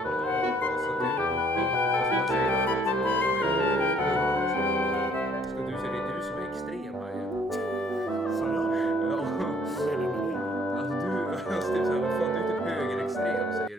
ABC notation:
X:1
M:6/8
L:1/16
Q:3/8=106
K:Em
V:1 name="Flute"
z2 f4 c'2 b2 a2 | g12 | [K:G] a2 g2 b2 a2 b2 c'2 | ^a2 =a2 g2 f6 |
g4 f2 e2 d2 c2 | B6 z6 | d2 d2 d2 d2 d2 d2 | c2 c2 c2 c2 c2 c2 |
c2 c2 c2 c2 c2 c2 | d2 d2 d2 d2 d2 d2 | z2 d6 d4 | d2 d4 d2 d4 |]
V:2 name="Oboe"
B2 c2 B8 | G2 B2 c2 B2 A2 B2 | [K:G] A6 c6 | ^A6 =A2 B2 c2- |
c8- c z3 | d8- d z3 | z6 d6 | e2 c2 B8 |
A6 c6 | B6 d2 B2 e2 | d2 c2 B2 A6 | e2 d2 e2 f6 |]
V:3 name="Clarinet"
z4 F z4 z F z | z4 E z4 z E z | [K:G] E2 G2 E2 G2 E2 G2 | E2 ^C2 E2 D2 F2 D2 |
C6 C6 | D6 D4 z2 | B,2 B,2 B,2 B,2 B,2 B,2 | A,2 A,2 A,2 A,2 A,2 A,2 |
A,2 A,2 A,2 A,2 A,2 A,2 | B,2 B,2 B,2 B,2 B,2 B,2 | z2 A,6 A,4 | B,2 B,4 A,2 A,4 |]
V:4 name="French horn"
z4 B, z4 z B, z | z4 G, z4 z G, z | [K:G] A,2 G,2 A,2 G,2 A,2 G,2 | E,2 G,2 E,2 F,2 A,2 F,2 |
G,6 G,6 | G,6 F,2 A,2 B,2 | z2 D2 F2 A2 G2 F2 | E12 |
C2 D4 A2 F2 E2 | D12 | z2 F4 c2 B2 A2 | z2 G4 d2 B2 A2 |]
V:5 name="Bassoon" clef=bass
^D,,6 D,,6 | E,,6 B,,6 | [K:G] C,,6 C,,6 | ^C,,6 D,,6 |
E,,6 C,,6 | D,,6 D,,4 z2 | G,,6 G,,6 | G,,6 G,,6 |
F,,6 F,,6 | G,,6 G,,6 | F,,6 F,,6 | G,,6 F,,6 |]